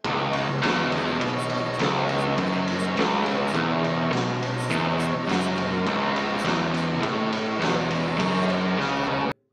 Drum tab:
RD |x-x-x-x-x-x-x-x-|x-x-x-x-x-x-x-x-|x-x-x-x-x-x-x-x-|x-x-x-x-x-x-----|
SD |----o-------o---|----o-------o---|----o-------o---|----o----o--o---|
T2 |----------------|----------------|----------------|--------------o-|
FT |----------------|----------------|----------------|---------------o|
BD |o-------o-------|o-------o-------|o-------o-------|o-------o-------|